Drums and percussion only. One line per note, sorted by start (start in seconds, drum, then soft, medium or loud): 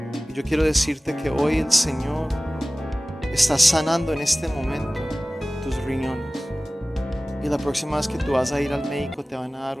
0.13 snare loud
0.13 closed hi-hat medium
0.30 closed hi-hat soft
0.45 open hi-hat medium
0.60 kick medium
0.60 closed hi-hat soft
0.76 kick loud
0.76 closed hi-hat medium
0.92 closed hi-hat soft
1.07 closed hi-hat medium
1.23 closed hi-hat soft
1.38 snare loud
1.38 closed hi-hat medium
1.54 kick medium
1.54 closed hi-hat soft
1.70 open hi-hat medium
1.85 closed hi-hat soft
2.00 closed hi-hat medium
2.16 closed hi-hat soft
2.30 kick medium
2.30 snare soft
2.30 closed hi-hat medium
2.61 snare loud
2.61 closed hi-hat medium
2.77 closed hi-hat soft
2.92 kick medium
3.08 floor tom medium
3.23 kick loud
3.23 closed hi-hat medium
3.54 closed hi-hat soft
3.86 snare medium
3.86 closed hi-hat medium
4.17 closed hi-hat soft
4.48 kick medium
4.48 closed hi-hat medium
4.64 kick medium
4.79 closed hi-hat medium
5.10 snare loud
5.10 closed hi-hat medium
5.41 open hi-hat medium
5.72 kick loud
5.72 closed hi-hat medium
6.03 closed hi-hat soft
6.34 snare medium
6.34 closed hi-hat medium
6.65 closed hi-hat soft
6.96 kick medium
6.96 closed hi-hat medium
7.12 kick medium
7.12 snare soft
7.28 closed hi-hat soft
7.58 snare medium
7.58 closed hi-hat medium
7.90 open hi-hat medium
8.21 kick loud
8.21 closed hi-hat medium
8.53 closed hi-hat soft
8.84 snare medium
8.84 closed hi-hat medium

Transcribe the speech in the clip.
Y yo quiero decirte que hoy el Señor está sanando en este momento tus riñones. Y la próxima vez que tú vas a ir al médico te van a dar